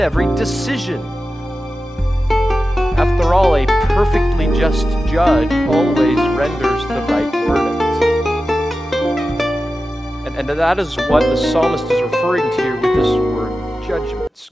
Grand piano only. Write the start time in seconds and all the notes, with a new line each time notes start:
Already playing: A3 C#4 D#4 A4
0.17 C4 D4 F4 G4
4.39 G#3
4.43 A#3 D#4
4.50 G4
5.66 G#3 C4 D4 G4
7.42 A#3 D4
7.49 F4
7.53 G4
9.01 D4 F4
11.09 B3 C4
11.13 D#4 G4
12.95 A#3 C4 D#4 F#4
13.89 G#4
14.19 A#4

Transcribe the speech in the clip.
every decision. After all, a perfectly just judge always renders the right verdict. And, and that is what the psalmist is referring to with this word judgments.